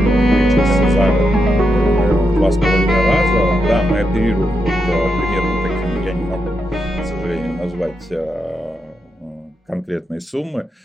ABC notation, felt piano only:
X:1
M:4/4
L:1/8
Q:1/4=117
K:F#
V:1 name="Felt piano" clef=bass
B, G, F, z G, G, F G | E, z F, A, F, E, z F, | A, F, E, z F, A, F E, | E, z F, A, F, E, z F, |
A, F, E, z F, F, C C |]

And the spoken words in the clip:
увеличился за год, наверное, в два с половиной раза. Да, мы оперируем вот э, примерно такими, я не могу, к сожалению, назвать конкретные суммы,